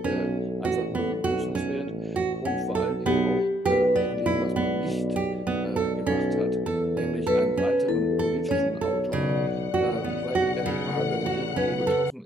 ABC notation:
X:1
M:5/4
L:1/16
Q:1/4=99
K:Amix
V:1 name="Vibraphone"
A16- A4 | G4 B2 d12- d2 | A8 B4 A4 c4 | d16 B4 |]
V:2 name="Celesta"
[Bc]6 A8- A2 f4- | f2 z16 z2 | z12 E G6- G- | G3 z8 z A8 |]
V:3 name="String section"
z16 z4 | z16 z4 | z16 z4 | [C,f]16- [C,f]4 |]
V:4 name="Nylon-string guitar"
C4 F2 B,2 F2 C4 F2 C2 A2 | B,4 G2 B,2 E2 B,4 G2 B,2 A2 | C4 A2 C2 A2 C4 A2 C2 A2 | C,4 F2 B,2 F2 C,4 F2 C2 A2 |]
V:5 name="Tuba" clef=bass
B,,,4 A,,,4 B,,,4 A,,,4 B,,,4 | B,,,2 z2 B,,,4 B,,,4 B,,,4 B,,,4 | B,,,4 E,,4 B,,,2 z2 E,,4 A,,,2 B,,,2 | B,,,4 A,,,4 B,,,4 A,,,4 B,,,2 z2 |]